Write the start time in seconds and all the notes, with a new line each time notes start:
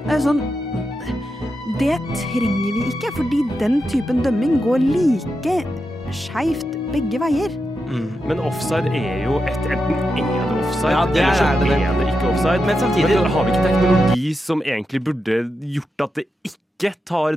Already playing: B2 F#3 A3 D#4
0.00 B2 B4
0.04 B1 A3 B3 D#4 F#5
0.38 B1 B2 A3 B3 D#4 B4
0.72 B1 B2 A3 B3 D#4 B4
0.91 A5
1.06 B1 B2 A3 B3 D#4 B4 B5
1.40 B1 B2 A3 B3 D#4 B4
1.74 B1 B2 A3 B3 D#4 B4
1.90 E3
1.95 G3
1.99 E4
2.04 B4
2.08 E1 E2 G3 B3 E4 B4 C#6
2.43 E1 E2 G3 B3 E4 B4
2.78 E1 E2 G3 B3 E4 B4
3.14 E1 E2 G3 B3 E4 B4 B5
3.49 E1 E2 G3 B3 E4 B4 G5
3.83 E1 E2 G3 B3 E4 B4
3.99 D#3
4.04 F#3
4.09 F#4
4.13 D#2 B3 B4
4.17 D#2 F#3 B3 F#4 B4 D#5
4.50 D#2 F#3 B3 F#4 B4
4.70 E3
4.75 G#3
4.79 E4
4.84 C#4 C#5
4.88 E1 E2 G#3 C#4 E4 G#4 G#5
5.09 F#5
5.25 E1 E2 G#3 C#4 E4 G#4 E5
5.47 F#2 D#5
5.51 F#3
5.56 E4
5.60 F#1 A#3 C#4 E4 F#4 A#4
5.66 F#2 C#5
6.04 F#1 F#2 A#3 C#4 E4 F#4
6.29 B2
6.33 F#3
6.38 D#4
6.42 B3 D#4 B4
6.46 B1 B2 B3 D#4 F#4 C#5
6.56 B2
6.65 B2
6.74 B2
6.82 B2
6.88 B1 B2 B3 D#4 F#4
7.00 B2
7.08 B2
7.17 B2
7.26 B2
7.30 B1 B2 B3 D#4 F#4 B4
7.34 B2
7.44 B2
7.52 B2
7.62 B2
7.72 B2
7.76 B1 B2 B3 D#4 E4 F#4
7.81 B2
7.92 B2
8.01 B2
8.10 B2
8.19 B1 B2 G#3 B3 D#4 F#4 G#4 E5 G#5
8.28 B2
8.37 B2
8.44 B2
8.53 B2
8.60 B1 B2 B3 D#4 F#4
8.69 B2
8.76 B2
8.83 B2
8.87 F#3
8.92 D4
8.96 B1 B2 B4
9.00 F#3 D4 F#4 D5 F#5
10.09 B3 B4 G5 B5
10.44 A3 A4 F#5 A5
11.00 B2
11.04 F3
11.09 C#4
11.13 B2 F3 G#4
11.17 F3 G#3 C#4 G#4 F5 G#5
11.89 F#3 F#4 D#5 F#5
12.58 F3 G#3 C#4 G#4 F5 G#5
13.12 A#2
13.17 F#3
13.21 E4
13.26 A#1 E3 F#3 C#4 F#4 C#5 F#5
13.30 F#3 F#4 C#5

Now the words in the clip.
Det er jo sånn det trenger vi ikke, fordi den typen dømming går like skeivt begge veier. Mm. Men offside er jo et Enten er det offside, Ja, det eller så er det det. er det ikke offside. Men samtidig- Men har vi ikke teknologi som egentlig burde gjort at det ikke tar